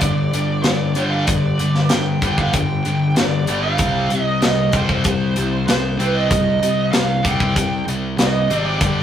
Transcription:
0.01 picked electric bass G1, distorted electric guitar G2 D3, lead electric guitar D5, kick, closed hi-hat
0.33 picked electric bass G1, distorted electric guitar G2 D3, closed hi-hat
0.63 picked electric bass G1, distorted electric guitar G2 D3, lead electric guitar D5, snare, closed hi-hat
0.95 picked electric bass G1, distorted electric guitar G2 D3 G3, closed hi-hat
1.11 lead electric guitar F5
1.26 picked electric bass G1, distorted electric guitar G2, lead electric guitar D5, kick, closed hi-hat
1.30 distorted electric guitar D3
1.59 picked electric bass G1, distorted electric guitar G2 D3, closed hi-hat
1.75 snare
1.89 picked electric bass G1, distorted electric guitar G2 D3, lead electric guitar G5, snare, closed hi-hat
2.22 picked electric bass G1, distorted electric guitar G2 D3 G3, kick, closed hi-hat
2.38 lead electric guitar F5, kick
2.53 picked electric bass G1, distorted electric guitar G2 D3, lead electric guitar G5, kick, closed hi-hat
2.85 picked electric bass G1, distorted electric guitar G2 D3, closed hi-hat
3.16 picked electric bass G1, distorted electric guitar G2 D3, lead electric guitar D5, snare, closed hi-hat
3.47 picked electric bass G1, distorted electric guitar G2 D3 G3, closed hi-hat
3.62 lead electric guitar F5
3.78 picked electric bass C2, distorted electric guitar C3 G3 C4, kick, closed hi-hat
4.10 picked electric bass C2, distorted electric guitar C3 G3, closed hi-hat
4.22 lead electric guitar D#5
4.42 picked electric bass C2, distorted electric guitar C3 G3, lead electric guitar D#5, snare, closed hi-hat
4.73 picked electric bass C2, distorted electric guitar C3 G3 C4, lead electric guitar C5, kick, closed hi-hat
4.89 kick
5.04 picked electric bass C2, distorted electric guitar C3 G3, kick, closed hi-hat
5.36 picked electric bass C2, distorted electric guitar C3 G3, closed hi-hat
5.67 picked electric bass C2, distorted electric guitar C3 G3, lead electric guitar C5, snare, closed hi-hat
5.99 picked electric bass C2, distorted electric guitar C3 G3 C4, closed hi-hat
6.03 lead electric guitar B4
6.15 lead electric guitar D#5
6.30 picked electric bass C2, distorted electric guitar C3 G3, kick, closed hi-hat
6.62 picked electric bass C2, distorted electric guitar C3 G3, closed hi-hat
6.92 picked electric bass C2, distorted electric guitar C3 G3, lead electric guitar F5, snare, closed hi-hat
7.23 picked electric bass C2, distorted electric guitar C3 G3 C4, lead electric guitar G5, kick, closed hi-hat
7.40 kick
7.56 picked electric bass C2, distorted electric guitar C3 G3, kick, closed hi-hat
7.86 picked electric bass C2, distorted electric guitar C3 G3, closed hi-hat
8.18 picked electric bass C2, distorted electric guitar C3 G3, lead electric guitar D#5, snare, closed hi-hat
8.49 picked electric bass G#1, distorted electric guitar C3 G3 C4, closed hi-hat
8.66 lead electric guitar D5
8.81 picked electric bass G1, distorted electric guitar G2 D3 G3, kick, closed hi-hat

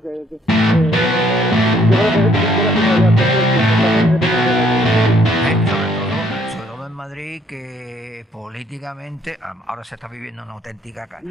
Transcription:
0.49 distorted electric guitar A2 E3 A3
0.71 muted distorted electric guitar stroke
0.92 distorted electric guitar B2 F#3 B3
1.52 distorted electric guitar A2 E3 A3
1.73 distorted electric guitar A2 E3
1.92 distorted electric guitar E3 B3 E4
2.13 distorted electric guitar A2 E3
2.33 distorted electric guitar G2 D3 G3
2.75 distorted electric guitar A2 E3 A3
2.97 distorted electric guitar A2 E3
3.17 distorted electric guitar C3 G3 C4
3.57 distorted electric guitar A2 E3 A3
3.78 distorted electric guitar A2 E3 A3
4.01 muted distorted electric guitar stroke
4.21 distorted electric guitar B2 F#3 B3
4.84 distorted electric guitar A2 E3 A3
5.05 distorted electric guitar A2 E3
5.25 distorted electric guitar E3 B3 E4
5.46 distorted electric guitar A2 E3
5.66 distorted electric guitar G2 D3 G3
6.09 distorted electric guitar A2 E3 A3
6.30 distorted electric guitar C3 G3 C4
6.72 distorted electric guitar F3 C4 F4
6.93 distorted electric guitar B2 F#3 B3

